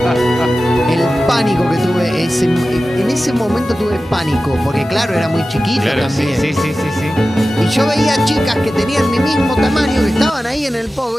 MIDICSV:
0, 0, Header, 1, 5, 480
1, 0, Start_track
1, 0, Key_signature, 4, "major"
1, 0, Tempo, 400802
1, 1160, Time_signature, 3, 2, 24, 8
1, 2128, Tempo, 428878
1, 4048, Tempo, 411805
1, 6448, Tempo, 401606
1, 12121, End_track
2, 0, Start_track
2, 0, Title_t, "Violin"
2, 0, Program_c, 0, 40
2, 0, Note_on_c, 0, 78, 80
2, 197, Note_off_c, 0, 78, 0
2, 209, Note_on_c, 0, 83, 76
2, 695, Note_on_c, 0, 81, 78
2, 713, Note_off_c, 0, 83, 0
2, 1157, Note_off_c, 0, 81, 0
2, 1164, Note_on_c, 0, 76, 73
2, 1638, Note_on_c, 0, 80, 65
2, 1656, Note_off_c, 0, 76, 0
2, 2128, Note_on_c, 0, 78, 66
2, 2145, Note_off_c, 0, 80, 0
2, 2365, Note_on_c, 0, 76, 59
2, 2382, Note_off_c, 0, 78, 0
2, 2487, Note_off_c, 0, 76, 0
2, 2496, Note_on_c, 0, 73, 49
2, 2543, Note_off_c, 0, 73, 0
2, 2610, Note_on_c, 0, 75, 58
2, 3785, Note_off_c, 0, 75, 0
2, 4055, Note_on_c, 0, 73, 59
2, 4411, Note_on_c, 0, 71, 49
2, 4429, Note_off_c, 0, 73, 0
2, 4773, Note_on_c, 0, 83, 61
2, 4790, Note_off_c, 0, 71, 0
2, 5018, Note_on_c, 0, 80, 60
2, 5035, Note_off_c, 0, 83, 0
2, 5496, Note_off_c, 0, 80, 0
2, 5503, Note_on_c, 0, 76, 64
2, 6208, Note_on_c, 0, 78, 64
2, 6226, Note_off_c, 0, 76, 0
2, 6431, Note_off_c, 0, 78, 0
2, 6438, Note_on_c, 0, 80, 63
2, 6799, Note_off_c, 0, 80, 0
2, 6817, Note_on_c, 0, 76, 58
2, 6864, Note_off_c, 0, 76, 0
2, 6940, Note_on_c, 0, 75, 72
2, 7036, Note_off_c, 0, 75, 0
2, 7286, Note_on_c, 0, 73, 48
2, 7382, Note_off_c, 0, 73, 0
2, 7657, Note_on_c, 0, 85, 73
2, 7752, Note_off_c, 0, 85, 0
2, 7900, Note_on_c, 0, 81, 72
2, 8380, Note_on_c, 0, 78, 81
2, 8398, Note_off_c, 0, 81, 0
2, 9096, Note_on_c, 0, 80, 77
2, 9114, Note_off_c, 0, 78, 0
2, 9331, Note_off_c, 0, 80, 0
2, 9338, Note_on_c, 0, 81, 79
2, 9689, Note_off_c, 0, 81, 0
2, 9711, Note_on_c, 0, 78, 70
2, 9810, Note_off_c, 0, 78, 0
2, 9817, Note_on_c, 0, 74, 84
2, 9912, Note_off_c, 0, 74, 0
2, 10176, Note_on_c, 0, 73, 70
2, 10535, Note_on_c, 0, 85, 80
2, 10553, Note_off_c, 0, 73, 0
2, 10776, Note_off_c, 0, 85, 0
2, 10789, Note_on_c, 0, 81, 84
2, 11252, Note_off_c, 0, 81, 0
2, 11263, Note_on_c, 0, 80, 89
2, 11359, Note_off_c, 0, 80, 0
2, 11613, Note_on_c, 0, 78, 78
2, 11708, Note_off_c, 0, 78, 0
2, 11963, Note_on_c, 0, 90, 85
2, 12121, Note_off_c, 0, 90, 0
2, 12121, End_track
3, 0, Start_track
3, 0, Title_t, "Violin"
3, 0, Program_c, 1, 40
3, 0, Note_on_c, 1, 71, 46
3, 201, Note_on_c, 1, 69, 48
3, 219, Note_off_c, 1, 71, 0
3, 443, Note_on_c, 1, 71, 48
3, 461, Note_off_c, 1, 69, 0
3, 682, Note_off_c, 1, 71, 0
3, 692, Note_on_c, 1, 69, 45
3, 918, Note_on_c, 1, 71, 44
3, 936, Note_off_c, 1, 69, 0
3, 1153, Note_off_c, 1, 71, 0
3, 1160, Note_on_c, 1, 68, 50
3, 1604, Note_off_c, 1, 68, 0
3, 1633, Note_on_c, 1, 68, 49
3, 2121, Note_on_c, 1, 66, 44
3, 2138, Note_off_c, 1, 68, 0
3, 2596, Note_off_c, 1, 66, 0
3, 2603, Note_on_c, 1, 66, 42
3, 3787, Note_off_c, 1, 66, 0
3, 4041, Note_on_c, 1, 68, 41
3, 4134, Note_off_c, 1, 68, 0
3, 4293, Note_on_c, 1, 68, 38
3, 4386, Note_off_c, 1, 68, 0
3, 4531, Note_on_c, 1, 68, 42
3, 4624, Note_off_c, 1, 68, 0
3, 4775, Note_on_c, 1, 68, 42
3, 4869, Note_off_c, 1, 68, 0
3, 5007, Note_on_c, 1, 68, 39
3, 5100, Note_off_c, 1, 68, 0
3, 5260, Note_on_c, 1, 68, 38
3, 5353, Note_off_c, 1, 68, 0
3, 5496, Note_on_c, 1, 68, 43
3, 5589, Note_off_c, 1, 68, 0
3, 5736, Note_on_c, 1, 68, 38
3, 5829, Note_off_c, 1, 68, 0
3, 5972, Note_on_c, 1, 68, 43
3, 6065, Note_off_c, 1, 68, 0
3, 6209, Note_on_c, 1, 68, 42
3, 6303, Note_off_c, 1, 68, 0
3, 6439, Note_on_c, 1, 68, 42
3, 6535, Note_off_c, 1, 68, 0
3, 6693, Note_on_c, 1, 68, 45
3, 6789, Note_off_c, 1, 68, 0
3, 6935, Note_on_c, 1, 69, 46
3, 7031, Note_off_c, 1, 69, 0
3, 7194, Note_on_c, 1, 69, 41
3, 7286, Note_off_c, 1, 69, 0
3, 7436, Note_on_c, 1, 69, 47
3, 7528, Note_off_c, 1, 69, 0
3, 7675, Note_on_c, 1, 69, 47
3, 7766, Note_off_c, 1, 69, 0
3, 7916, Note_on_c, 1, 69, 46
3, 8007, Note_off_c, 1, 69, 0
3, 8142, Note_on_c, 1, 69, 47
3, 8236, Note_off_c, 1, 69, 0
3, 8385, Note_on_c, 1, 69, 56
3, 8479, Note_off_c, 1, 69, 0
3, 8611, Note_on_c, 1, 69, 49
3, 8707, Note_off_c, 1, 69, 0
3, 8859, Note_on_c, 1, 69, 52
3, 8953, Note_off_c, 1, 69, 0
3, 9114, Note_on_c, 1, 69, 55
3, 9206, Note_off_c, 1, 69, 0
3, 9344, Note_on_c, 1, 69, 50
3, 9438, Note_off_c, 1, 69, 0
3, 9575, Note_on_c, 1, 69, 48
3, 9670, Note_off_c, 1, 69, 0
3, 9804, Note_on_c, 1, 69, 56
3, 9899, Note_off_c, 1, 69, 0
3, 10034, Note_on_c, 1, 69, 54
3, 10130, Note_off_c, 1, 69, 0
3, 10270, Note_on_c, 1, 69, 58
3, 10365, Note_off_c, 1, 69, 0
3, 10521, Note_on_c, 1, 69, 57
3, 10617, Note_off_c, 1, 69, 0
3, 10761, Note_on_c, 1, 69, 53
3, 10857, Note_off_c, 1, 69, 0
3, 11003, Note_on_c, 1, 69, 56
3, 11099, Note_off_c, 1, 69, 0
3, 11247, Note_on_c, 1, 69, 57
3, 11342, Note_off_c, 1, 69, 0
3, 11478, Note_on_c, 1, 69, 56
3, 11574, Note_off_c, 1, 69, 0
3, 11705, Note_on_c, 1, 69, 57
3, 11800, Note_off_c, 1, 69, 0
3, 11951, Note_on_c, 1, 69, 59
3, 12047, Note_off_c, 1, 69, 0
3, 12121, End_track
4, 0, Start_track
4, 0, Title_t, "Viola"
4, 0, Program_c, 2, 41
4, 0, Note_on_c, 2, 63, 45
4, 203, Note_on_c, 2, 66, 46
4, 221, Note_off_c, 2, 63, 0
4, 450, Note_on_c, 2, 63, 44
4, 468, Note_off_c, 2, 66, 0
4, 682, Note_off_c, 2, 63, 0
4, 689, Note_on_c, 2, 66, 44
4, 933, Note_on_c, 2, 63, 43
4, 951, Note_off_c, 2, 66, 0
4, 1163, Note_off_c, 2, 63, 0
4, 1171, Note_on_c, 2, 61, 47
4, 1610, Note_off_c, 2, 61, 0
4, 1644, Note_on_c, 2, 61, 44
4, 2122, Note_off_c, 2, 61, 0
4, 2142, Note_on_c, 2, 61, 41
4, 2622, Note_on_c, 2, 59, 44
4, 2639, Note_off_c, 2, 61, 0
4, 3052, Note_off_c, 2, 59, 0
4, 3098, Note_on_c, 2, 59, 47
4, 3318, Note_off_c, 2, 59, 0
4, 3338, Note_on_c, 2, 61, 45
4, 3566, Note_on_c, 2, 63, 51
4, 3583, Note_off_c, 2, 61, 0
4, 3800, Note_off_c, 2, 63, 0
4, 3807, Note_on_c, 2, 59, 44
4, 3896, Note_off_c, 2, 59, 0
4, 4044, Note_on_c, 2, 59, 43
4, 4138, Note_off_c, 2, 59, 0
4, 4292, Note_on_c, 2, 59, 36
4, 4386, Note_off_c, 2, 59, 0
4, 4536, Note_on_c, 2, 59, 37
4, 4630, Note_off_c, 2, 59, 0
4, 4771, Note_on_c, 2, 59, 37
4, 4864, Note_off_c, 2, 59, 0
4, 5016, Note_on_c, 2, 59, 40
4, 5109, Note_off_c, 2, 59, 0
4, 5260, Note_on_c, 2, 59, 38
4, 5353, Note_off_c, 2, 59, 0
4, 5501, Note_on_c, 2, 59, 41
4, 5595, Note_off_c, 2, 59, 0
4, 5737, Note_on_c, 2, 59, 39
4, 5830, Note_off_c, 2, 59, 0
4, 5978, Note_on_c, 2, 59, 43
4, 6071, Note_off_c, 2, 59, 0
4, 6215, Note_on_c, 2, 59, 39
4, 6308, Note_off_c, 2, 59, 0
4, 6454, Note_on_c, 2, 59, 44
4, 6550, Note_off_c, 2, 59, 0
4, 6699, Note_on_c, 2, 59, 43
4, 6794, Note_off_c, 2, 59, 0
4, 6943, Note_on_c, 2, 61, 47
4, 7037, Note_off_c, 2, 61, 0
4, 7175, Note_on_c, 2, 61, 40
4, 7271, Note_off_c, 2, 61, 0
4, 7421, Note_on_c, 2, 61, 45
4, 7516, Note_off_c, 2, 61, 0
4, 7659, Note_on_c, 2, 61, 41
4, 7753, Note_off_c, 2, 61, 0
4, 7900, Note_on_c, 2, 61, 46
4, 7994, Note_off_c, 2, 61, 0
4, 8126, Note_on_c, 2, 61, 49
4, 8222, Note_off_c, 2, 61, 0
4, 8369, Note_on_c, 2, 61, 54
4, 8465, Note_off_c, 2, 61, 0
4, 8604, Note_on_c, 2, 61, 49
4, 8700, Note_off_c, 2, 61, 0
4, 8849, Note_on_c, 2, 61, 53
4, 8944, Note_off_c, 2, 61, 0
4, 9080, Note_on_c, 2, 61, 49
4, 9176, Note_off_c, 2, 61, 0
4, 9326, Note_on_c, 2, 61, 51
4, 9422, Note_off_c, 2, 61, 0
4, 9564, Note_on_c, 2, 61, 52
4, 9659, Note_off_c, 2, 61, 0
4, 9800, Note_on_c, 2, 61, 57
4, 9896, Note_off_c, 2, 61, 0
4, 10041, Note_on_c, 2, 61, 53
4, 10137, Note_off_c, 2, 61, 0
4, 10287, Note_on_c, 2, 61, 52
4, 10383, Note_off_c, 2, 61, 0
4, 10537, Note_on_c, 2, 61, 54
4, 10633, Note_off_c, 2, 61, 0
4, 10783, Note_on_c, 2, 61, 54
4, 10877, Note_off_c, 2, 61, 0
4, 11010, Note_on_c, 2, 61, 58
4, 11106, Note_off_c, 2, 61, 0
4, 11257, Note_on_c, 2, 62, 64
4, 11351, Note_off_c, 2, 62, 0
4, 11494, Note_on_c, 2, 62, 54
4, 11588, Note_off_c, 2, 62, 0
4, 11725, Note_on_c, 2, 62, 55
4, 11821, Note_off_c, 2, 62, 0
4, 11966, Note_on_c, 2, 62, 52
4, 12062, Note_off_c, 2, 62, 0
4, 12121, End_track
5, 0, Start_track
5, 0, Title_t, "Cello"
5, 0, Program_c, 3, 42
5, 0, Note_on_c, 3, 47, 56
5, 1131, Note_off_c, 3, 47, 0
5, 1156, Note_on_c, 3, 49, 53
5, 1635, Note_on_c, 3, 47, 47
5, 1653, Note_off_c, 3, 49, 0
5, 2122, Note_on_c, 3, 45, 47
5, 2139, Note_off_c, 3, 47, 0
5, 2602, Note_off_c, 3, 45, 0
5, 2608, Note_on_c, 3, 47, 43
5, 3789, Note_off_c, 3, 47, 0
5, 4041, Note_on_c, 3, 40, 47
5, 4133, Note_off_c, 3, 40, 0
5, 4285, Note_on_c, 3, 40, 41
5, 4378, Note_off_c, 3, 40, 0
5, 4526, Note_on_c, 3, 40, 47
5, 4619, Note_off_c, 3, 40, 0
5, 4768, Note_on_c, 3, 40, 41
5, 4861, Note_off_c, 3, 40, 0
5, 5008, Note_on_c, 3, 40, 46
5, 5101, Note_off_c, 3, 40, 0
5, 5249, Note_on_c, 3, 40, 45
5, 5343, Note_off_c, 3, 40, 0
5, 5487, Note_on_c, 3, 44, 52
5, 5580, Note_off_c, 3, 44, 0
5, 5726, Note_on_c, 3, 44, 43
5, 5819, Note_off_c, 3, 44, 0
5, 5964, Note_on_c, 3, 44, 50
5, 6057, Note_off_c, 3, 44, 0
5, 6202, Note_on_c, 3, 44, 46
5, 6296, Note_off_c, 3, 44, 0
5, 6442, Note_on_c, 3, 44, 52
5, 6537, Note_off_c, 3, 44, 0
5, 6687, Note_on_c, 3, 44, 49
5, 6783, Note_off_c, 3, 44, 0
5, 6923, Note_on_c, 3, 42, 51
5, 7019, Note_off_c, 3, 42, 0
5, 7168, Note_on_c, 3, 42, 51
5, 7264, Note_off_c, 3, 42, 0
5, 7415, Note_on_c, 3, 42, 52
5, 7510, Note_off_c, 3, 42, 0
5, 7652, Note_on_c, 3, 42, 52
5, 7748, Note_off_c, 3, 42, 0
5, 7895, Note_on_c, 3, 42, 51
5, 7990, Note_off_c, 3, 42, 0
5, 8131, Note_on_c, 3, 42, 53
5, 8227, Note_off_c, 3, 42, 0
5, 8374, Note_on_c, 3, 45, 61
5, 8469, Note_off_c, 3, 45, 0
5, 8610, Note_on_c, 3, 45, 56
5, 8706, Note_off_c, 3, 45, 0
5, 8851, Note_on_c, 3, 45, 58
5, 8947, Note_off_c, 3, 45, 0
5, 9090, Note_on_c, 3, 45, 54
5, 9186, Note_off_c, 3, 45, 0
5, 9330, Note_on_c, 3, 45, 60
5, 9426, Note_off_c, 3, 45, 0
5, 9577, Note_on_c, 3, 45, 57
5, 9672, Note_off_c, 3, 45, 0
5, 9812, Note_on_c, 3, 42, 62
5, 9907, Note_off_c, 3, 42, 0
5, 10054, Note_on_c, 3, 42, 58
5, 10149, Note_off_c, 3, 42, 0
5, 10290, Note_on_c, 3, 42, 63
5, 10386, Note_off_c, 3, 42, 0
5, 10535, Note_on_c, 3, 42, 58
5, 10630, Note_off_c, 3, 42, 0
5, 10771, Note_on_c, 3, 42, 64
5, 10867, Note_off_c, 3, 42, 0
5, 11009, Note_on_c, 3, 42, 64
5, 11105, Note_off_c, 3, 42, 0
5, 11247, Note_on_c, 3, 38, 70
5, 11342, Note_off_c, 3, 38, 0
5, 11484, Note_on_c, 3, 38, 57
5, 11580, Note_off_c, 3, 38, 0
5, 11724, Note_on_c, 3, 38, 64
5, 11820, Note_off_c, 3, 38, 0
5, 11967, Note_on_c, 3, 38, 58
5, 12062, Note_off_c, 3, 38, 0
5, 12121, End_track
0, 0, End_of_file